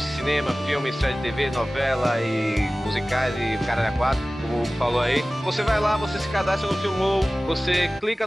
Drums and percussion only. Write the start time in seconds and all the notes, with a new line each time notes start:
0.49 snare, closed hi-hat
1.01 kick, closed hi-hat
1.53 closed hi-hat
2.05 snare, closed hi-hat
2.57 kick, closed hi-hat
3.09 closed hi-hat
3.61 snare
3.78 mid tom
3.96 floor tom
4.12 kick, closed hi-hat, tambourine
4.52 tambourine
4.64 closed hi-hat, tambourine
4.91 tambourine
5.16 snare, closed hi-hat, tambourine
5.68 kick, closed hi-hat, tambourine
6.07 tambourine
6.19 closed hi-hat, tambourine
6.45 tambourine
6.71 snare, closed hi-hat, tambourine
7.22 kick, closed hi-hat, tambourine
7.62 tambourine
7.74 closed hi-hat, tambourine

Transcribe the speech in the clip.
cinema, filme, série de TV, novela e musicais e caralho a quatro, como o Hugo falou aí. Você vai lá, você se cadastra no Filmou, você clica